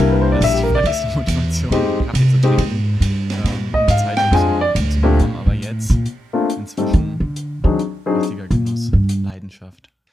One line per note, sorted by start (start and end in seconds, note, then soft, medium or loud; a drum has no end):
0.00 0.40 C2 medium
0.00 0.64 G3 medium
0.00 0.64 A#3 medium
0.00 0.64 D4 medium
0.00 0.64 E4 medium
0.00 0.13 A#4 medium
0.12 0.26 B4 medium
0.21 0.31 C5 medium
0.32 0.40 D5 medium
0.41 0.83 A#1 medium
0.41 0.56 E5 loud
0.41 hi-hat pedal medium
0.41 ride medium
0.54 0.68 G4 medium
0.63 0.74 A#4 medium
0.70 kick medium
0.75 0.84 D5 medium
0.84 1.26 D2 medium
0.84 1.68 E5 medium
0.84 ride medium
1.27 1.70 E2 medium
1.27 hi-hat pedal medium
1.27 ride medium
1.70 1.97 F2 medium
1.70 1.97 G#3 medium
1.70 1.97 C4 medium
1.70 1.97 D#4 medium
1.70 1.97 G4 medium
1.70 ride medium
1.99 muted upright bass stroke soft
1.99 kick medium
2.14 2.56 C3 medium
2.14 hi-hat pedal medium
2.14 ride medium
2.43 2.57 G#3 medium
2.43 2.57 C4 medium
2.43 2.57 D#4 medium
2.43 2.57 G4 medium
2.43 ride soft
2.58 3.00 G#2 medium
2.58 ride medium
3.01 3.43 G2 medium
3.01 hi-hat pedal medium
3.01 ride medium
3.30 snare soft
3.30 ride soft
3.44 3.87 A#2 medium
3.44 snare soft
3.44 ride medium
3.74 3.88 D#5 medium
3.74 kick medium
3.88 4.30 G#2 medium
3.88 4.17 F5 medium
3.88 hi-hat pedal medium
3.88 ride medium
4.17 4.31 G5 loud
4.17 snare soft
4.17 ride soft
4.31 4.74 F2 medium
4.31 4.57 G#3 medium
4.31 4.57 C4 medium
4.31 4.58 D4 medium
4.31 4.58 F4 medium
4.31 4.60 G#5 medium
4.31 ride medium
4.61 4.70 D5 loud
4.75 5.17 D2 medium
4.75 hi-hat pedal medium
4.75 ride medium
5.03 5.17 A#2 medium
5.03 5.17 A3 medium
5.03 5.17 C4 medium
5.03 5.17 D4 medium
5.03 5.18 G4 medium
5.19 5.46 A#2 medium
5.19 closed hi-hat soft
5.46 5.87 A2 medium
5.62 closed hi-hat soft
5.90 6.05 A#2 medium
5.90 closed hi-hat soft
6.06 closed hi-hat soft
6.33 6.47 A3 medium
6.33 6.47 A#3 medium
6.33 6.47 C4 medium
6.33 6.48 D4 medium
6.33 6.47 F4 medium
6.50 closed hi-hat soft
6.77 6.91 G3 medium
6.77 6.91 A3 soft
6.77 6.91 C4 soft
6.77 6.91 D#4 soft
6.77 6.91 A4 medium
6.77 closed hi-hat soft
6.93 7.20 D#3 medium
6.93 closed hi-hat soft
7.20 7.61 D3 medium
7.36 closed hi-hat soft
7.64 7.73 D#3 medium
7.64 7.78 F#3 medium
7.64 7.78 C4 soft
7.64 7.78 D4 medium
7.64 7.78 D#4 soft
7.64 7.78 G#4 medium
7.79 closed hi-hat soft
8.06 8.20 F#3 medium
8.06 8.21 C4 medium
8.06 8.21 D4 medium
8.06 8.21 D#4 medium
8.06 8.21 G#4 medium
8.23 closed hi-hat soft
8.51 8.91 A#2 medium
8.51 closed hi-hat soft
8.66 closed hi-hat soft
8.93 9.30 G2 medium
9.09 closed hi-hat soft